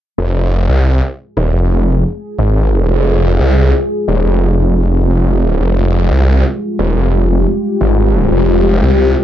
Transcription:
0.18 F1 G#3 F4 G#4
0.69 C2
1.37 D#1
1.54 F1
2.39 G#1
2.89 F1
3.40 C2
4.08 D#1
4.25 F1
4.76 F1
5.10 F1
5.61 F1 G4
6.11 C2
6.79 D#1
6.96 F1
7.81 G#1
8.32 F1
8.83 C2

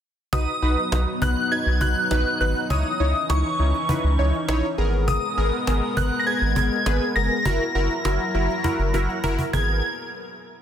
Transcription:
0.33 B1 F#3 B3 D#4 F#4 B4 D#6, cajon bass
0.48 cajon slap
0.62 B1 D#4 F#4 B4, cajon slap
0.77 cajon slap
0.92 B1 D#4 F#4 B4, cajon slap
1.07 cajon slap
1.22 B1 D#4 F#4 B4 F#6, cajon bass
1.37 cajon slap
1.51 D#4 F#4 B4 G#6, cajon slap
1.66 B1, cajon slap
1.81 B1 D#4 F#4 B4 F#6, cajon bass
1.96 cajon slap
2.11 A#1 D#4 F#4 B4, cajon slap
2.26 cajon slap
2.41 G#1 D#4 F#4 B4 F#6, cajon slap
2.56 cajon slap
2.70 C#2 E3 C#4 D#4 E4 C#5 D#6, cajon bass
3.00 C#2 D#4 E4 C#5, cajon slap
3.15 cajon slap
3.30 C#2 D#4 E4 C#5 C#6, cajon slap
3.45 cajon slap
3.59 C#2 D#4 E4 C#5, cajon slap
3.74 cajon slap
3.89 D#4 E4 B4, cajon bass
4.04 C#2, cajon slap
4.19 C#2 D#4 E4 C#5, cajon slap
4.34 cajon slap
4.48 A#1 D#4 E4 C#5, cajon slap
4.63 cajon slap
4.78 G#1 G#3 B3 G#4 A#4, cajon slap
4.93 cajon slap
5.08 D#6, cajon bass
5.23 cajon slap
5.37 G#1 B3 G#4 A#4, cajon slap
5.53 cajon slap
5.67 G#1 B3 G#4 A#4, cajon slap
5.82 cajon slap
5.97 G#1 B3 G#4 A#4 F#6, cajon bass
6.12 cajon slap
6.20 A#6
6.27 B3 G#4 B4 G#6, cajon slap
6.42 G#1, cajon slap
6.56 G#1 B3 G#4 A#4, cajon bass
6.71 cajon slap
6.86 G#1 B3 G#4 B4, cajon slap
7.01 cajon slap
7.16 F#1 B3 G#4 A#4 A#6, cajon slap
7.31 cajon slap
7.45 F#1 F#3 E4 F#4 A#4, cajon bass
7.61 cajon slap
7.75 F#1 E4 F#4 A#4, cajon slap
7.90 cajon slap
8.05 F#1 E4 F#4 A#4, cajon slap
8.20 cajon slap
8.35 F#1 E4 F#4 A#4, cajon slap
8.50 cajon slap
8.64 E4 F#4 A#4, cajon bass, cajon slap
8.79 F#1, cajon slap
8.94 F#1 E4 F#4 A#4 E5, cajon slap
9.09 F#5, cajon slap
9.24 F#1 E4 F#4 A#4 A#5, cajon bass
9.39 cajon bass
9.53 G#1 B3 G#4 A#4 G#6, cajon bass

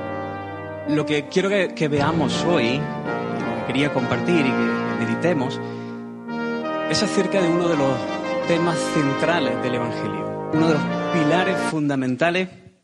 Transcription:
Already playing: D#2 G2 G4
0.48 D#4
0.86 D4
1.23 C4
1.61 A#3
1.95 A#1 A#2 A#3 A#4, concert bass drum, crash
2.31 D2 D3 D4 D5
3.04 A#1 A#2 A#3 A#4
3.39 F1 F2 F3 F4
3.76 F1 F2 F3 F4
3.94 A#1 A#2 A#3 A#4
4.12 A#1 A#2 A#3 A#4
6.27 D#2 G3 A#3 D#4 A#4
6.63 D#4 D#5
7.35 C4 C5
7.70 G1 G3 D#4 G4
8.06 F3 G3 G4
8.23 C4 C5
8.41 G#1 D#3 C4 D#4 C5
10.52 A#1 A#2 D3 A#3 A#4
10.87 D4 D5
11.58 A#3 A#4

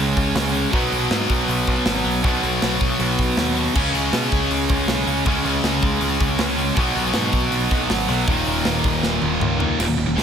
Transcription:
Already playing: C#2 C#3 G#3 C#4
0.17 C#2, kick, open hi-hat
0.35 C#2, snare, open hi-hat
0.53 C#3 G#3 C#4, open hi-hat
0.71 B1 B2 F#3 B3, kick, open hi-hat
0.92 B1, open hi-hat
1.11 G#2, snare, open hi-hat
1.29 B1, kick, open hi-hat
1.48 B1, open hi-hat
1.67 B1, kick, open hi-hat
1.85 G#1, snare, open hi-hat
2.04 B1 F#3 B3, open hi-hat
2.08 B2
2.23 B1 B2 F#3, kick, open hi-hat
2.28 B3
2.43 B1, open hi-hat
2.62 B1, snare, open hi-hat
2.81 B1, kick, open hi-hat
2.99 B1, open hi-hat
3.19 B1, kick, open hi-hat
3.37 D#2, snare, open hi-hat
3.55 B2 F#3 B3, open hi-hat
3.74 C#2 C#3 G#3 C#4, kick, crash
3.94 C#2, open hi-hat
4.12 B2, snare, open hi-hat
4.32 C#2, kick, open hi-hat
4.51 C#2, open hi-hat
4.69 C#2, kick, open hi-hat
4.88 B1, snare, open hi-hat
5.06 C#2 G#3 C#4, open hi-hat
5.10 C#3
5.24 C#2 C#3 G#3 C#4, kick, open hi-hat
5.44 C#2, open hi-hat
5.63 C#2, snare, open hi-hat
5.83 C#2, kick, open hi-hat
6.01 C#2, open hi-hat
6.20 C#2, kick, open hi-hat
6.39 C#2, snare, open hi-hat
6.56 C#3 G#3 C#4, open hi-hat
6.75 B1 B2 F#3, kick, open hi-hat
6.79 B3
6.95 B1, open hi-hat
7.14 G#2, snare, open hi-hat
7.32 B1, kick, open hi-hat
7.51 B1, open hi-hat
7.71 B1, kick, open hi-hat
7.90 G#1, snare, open hi-hat
8.08 B1 B2 F#3 B3, open hi-hat
8.28 D#1 D#2 A#2 D#3, kick, open hi-hat
8.46 D#1, open hi-hat
8.65 D#1, snare, open hi-hat
8.84 D#1, kick, open hi-hat
9.03 D#1, snare
9.22 D#1, high tom
9.40 C#2, mid tom
9.58 D#2 A#2 D#3, floor tom
9.78 D#1 D#2 A#2, snare, crash
9.88 D#1 D#2 A#2
9.97 D#1 D#2 A#2
10.06 D#1 D#2 A#2
10.15 C#2 C#3 G#3, snare

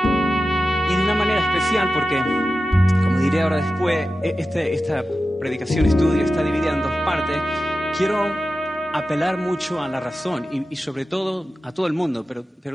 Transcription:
Already playing: F#4
0.02 D#2 F#3 G#3 A#3 C#4
2.25 A#3 C#4 D#4 F#4
2.72 F#2
3.53 F5
3.86 D#5
4.21 C#5
4.65 A#4
5.09 G#4
5.46 F#4
5.70 D#2
5.75 D#3
5.79 D#2 F#3
5.85 G#3 D#4
5.90 C#4
5.94 F4

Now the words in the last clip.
Y de una manera especial, porque, como diré ahora después, e-, este, esta predicación estudio está dividida en dos partes, quiero apelar mucho a la razón y, y sobre todo a todo el mundo, pero, pero,